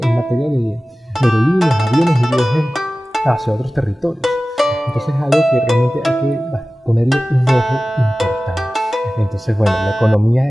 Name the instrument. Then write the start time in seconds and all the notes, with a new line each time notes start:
pipa
0.02 E4
1.15 A4
1.23 G4
1.61 A3 A4
1.71 A4
1.79 A4
1.87 A4
1.93 A4
2.01 A4
2.07 A4
2.15 A4
2.23 A4
2.32 D5
2.38 B4
2.76 G4
3.15 A4
4.24 B4
4.58 D3 D5
5.05 B4
5.32 E5
5.69 B4
6.05 E4
7.12 G4
7.47 A3 A4
8.20 B4
8.57 G4
8.75 A4
8.93 B4
9.66 A3 A4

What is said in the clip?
en materia de, aerolíneas, aviones y viajes hacia otros territorios. Entonces es algo que realmente hay que ponerle un ojo importante. Entonces, bueno, la economía